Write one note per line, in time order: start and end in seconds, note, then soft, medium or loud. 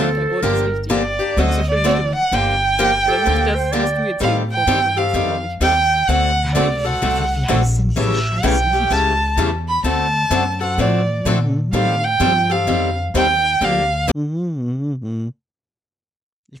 0.00 0.24 D2 medium
0.00 0.45 A4 medium
0.00 0.23 C5 medium
0.42 1.18 G1 medium
0.42 0.64 D3 medium
0.42 0.64 F3 medium
0.42 0.65 A#3 medium
0.42 0.65 D4 medium
0.42 0.65 G4 medium
0.42 0.82 A#4 medium
0.90 1.01 D3 medium
0.90 1.01 F3 medium
0.90 1.01 A#3 medium
0.90 1.02 D4 medium
0.90 1.02 G4 medium
0.90 1.40 D5 medium
1.19 1.37 A#3 soft
1.19 1.37 D4 medium
1.19 1.36 G4 medium
1.37 2.12 D2 medium
1.37 1.59 D3 medium
1.37 1.59 A3 medium
1.37 1.59 C4 medium
1.37 1.59 F#4 medium
1.37 1.59 A4 medium
1.37 1.68 D#5 medium
1.68 2.12 D5 medium
1.84 1.96 D3 medium
1.84 1.96 A3 medium
1.84 1.96 C4 medium
1.84 1.96 F#4 medium
1.84 1.96 A4 medium
2.16 2.36 F#5 medium
2.32 3.07 G1 medium
2.32 2.53 D3 medium
2.32 2.53 F3 medium
2.32 2.54 A#3 medium
2.32 2.54 D4 medium
2.32 2.54 G4 medium
2.32 4.04 G5 loud
2.79 2.90 D3 medium
2.79 2.90 F3 medium
2.79 2.90 A#3 medium
2.79 2.91 D4 medium
2.79 2.91 G4 loud
2.79 2.93 A#4 medium
3.07 3.25 A#3 soft
3.07 3.25 D4 soft
3.07 3.25 G4 soft
3.07 3.56 A4 medium
3.25 4.01 D2 medium
3.25 3.47 D3 medium
3.25 3.47 F3 medium
3.25 3.47 A#3 medium
3.25 3.47 D4 medium
3.25 3.48 G4 medium
3.55 3.73 C5 medium
3.72 3.84 D3 medium
3.72 3.84 F3 medium
3.72 3.84 A#3 medium
3.72 3.84 D4 medium
3.72 3.84 G4 medium
3.72 4.19 D5 medium
4.20 4.66 A2 medium
4.20 4.41 D#3 medium
4.20 4.42 G3 medium
4.20 4.42 C4 medium
4.20 4.42 G4 medium
4.20 4.42 A4 medium
4.20 4.36 F5 medium
4.52 4.99 G5 loud
4.67 5.12 G2 medium
4.67 4.78 D#3 medium
4.67 4.79 G3 medium
4.67 4.79 C4 medium
4.67 4.79 G4 loud
4.67 4.79 A4 medium
4.96 5.13 C4 soft
4.96 5.14 G4 soft
4.96 5.13 A4 medium
4.96 5.44 F5 medium
5.14 5.59 F2 medium
5.14 5.35 D#3 medium
5.14 5.35 G3 medium
5.14 5.36 C4 medium
5.14 5.36 G4 medium
5.14 5.36 A4 medium
5.60 6.06 D#2 medium
5.60 5.72 D#3 medium
5.60 5.72 G3 medium
5.60 5.73 C4 medium
5.60 5.72 G4 medium
5.60 5.73 A4 medium
5.60 6.09 G5 loud
6.08 6.54 D2 medium
6.08 6.30 D3 medium
6.08 6.30 A3 medium
6.08 6.30 C4 medium
6.08 6.30 F#4 medium
6.08 6.30 A4 medium
6.08 6.55 F#5 loud
6.55 7.01 C#2 medium
6.55 6.66 D3 medium
6.55 6.67 A3 medium
6.55 6.67 C4 medium
6.55 6.67 F#4 medium
6.55 6.67 A4 medium
6.55 6.87 D5 medium
6.85 7.01 C4 soft
6.85 7.01 F#4 soft
6.85 7.01 A4 medium
6.85 7.50 F#5 medium
7.02 7.48 C2 medium
7.02 7.23 D3 medium
7.02 7.23 A3 medium
7.02 7.24 C4 medium
7.02 7.24 F#4 medium
7.02 7.24 A4 medium
7.48 7.95 A#1 medium
7.48 7.60 D3 medium
7.48 7.60 A3 medium
7.48 7.60 C4 medium
7.48 7.61 F#4 medium
7.48 7.61 A4 medium
7.96 8.42 A1 medium
7.96 8.17 C#3 medium
7.96 8.18 E3 medium
7.96 8.18 G3 medium
7.96 8.18 A3 medium
7.96 8.18 C#4 medium
7.96 8.18 E4 medium
7.96 8.18 G4 medium
7.96 8.18 A4 medium
7.96 8.46 E5 medium
8.43 8.89 B1 medium
8.43 8.55 C#3 medium
8.43 8.55 E3 medium
8.43 8.55 G3 medium
8.43 8.55 A3 medium
8.43 8.55 C#4 medium
8.43 8.55 E4 medium
8.43 8.55 G4 medium
8.43 8.55 A4 medium
8.43 8.93 G5 medium
8.73 8.90 A3 soft
8.73 8.90 C#4 soft
8.73 8.90 G4 medium
8.90 9.36 C#2 medium
8.90 9.12 C#3 medium
8.90 9.12 E3 medium
8.90 9.12 G3 medium
8.90 9.12 A3 medium
8.90 9.12 C#4 medium
8.90 9.12 E4 medium
8.90 9.13 G4 medium
8.90 9.12 A4 medium
8.90 9.38 A5 medium
9.37 9.83 E2 medium
9.37 9.49 C#3 medium
9.37 9.49 E3 medium
9.37 9.49 G3 medium
9.37 9.49 A3 medium
9.37 9.49 C#4 medium
9.37 9.49 E4 medium
9.37 9.49 G4 medium
9.37 9.49 A4 medium
9.68 9.84 B5 medium
9.84 10.30 D2 medium
9.84 10.06 D3 medium
9.84 10.06 A3 medium
9.84 10.06 C4 medium
9.84 10.06 F#4 medium
9.84 10.06 A4 medium
9.84 10.58 A5 medium
10.30 10.77 F#2 medium
10.30 10.42 D3 medium
10.30 10.43 A3 medium
10.30 10.43 C4 medium
10.30 10.43 F#4 medium
10.30 10.43 A4 medium
10.61 10.78 C4 soft
10.61 10.78 F#4 soft
10.61 10.78 A4 medium
10.61 10.82 F#5 medium
10.78 11.24 A2 medium
10.78 11.00 D3 medium
10.78 11.00 A3 medium
10.78 11.00 C4 medium
10.78 11.00 F#4 medium
10.78 11.01 A4 medium
10.78 11.27 D5 medium
11.25 11.71 A#2 medium
11.25 11.37 D3 medium
11.25 11.37 A3 medium
11.25 11.38 C4 medium
11.25 11.38 F#4 medium
11.25 11.38 A4 medium
11.73 12.18 A2 medium
11.73 11.94 D#3 medium
11.73 11.94 G3 medium
11.73 11.95 C4 medium
11.73 11.95 G4 medium
11.73 11.95 A4 medium
11.73 12.06 F5 medium
12.04 12.53 G5 loud
12.20 12.65 G2 medium
12.20 12.31 D#3 medium
12.20 12.31 G3 medium
12.20 12.31 C4 medium
12.20 12.31 G4 medium
12.20 12.32 A4 medium
12.50 12.67 C4 soft
12.50 12.67 G4 medium
12.50 12.66 A4 medium
12.50 12.97 F5 medium
12.67 13.13 F2 medium
12.67 12.88 D#3 medium
12.67 12.88 G3 medium
12.67 12.89 C4 medium
12.67 12.89 G4 medium
12.67 12.89 A4 medium
13.14 13.60 D#2 medium
13.14 13.26 D#3 medium
13.14 13.26 G3 medium
13.14 13.26 C4 medium
13.14 13.26 G4 medium
13.14 13.26 A4 medium
13.14 13.65 G5 loud
13.61 14.06 D2 medium
13.61 13.82 D3 medium
13.61 13.82 F3 medium
13.61 13.83 A#3 medium
13.61 13.83 D4 medium
13.61 13.83 G4 medium
13.61 14.12 F5 medium
14.08 14.12 C2 medium
14.08 14.12 D3 medium
14.08 14.12 F3 medium
14.08 14.12 A#3 medium
14.08 14.12 D4 medium
14.08 14.12 G4 medium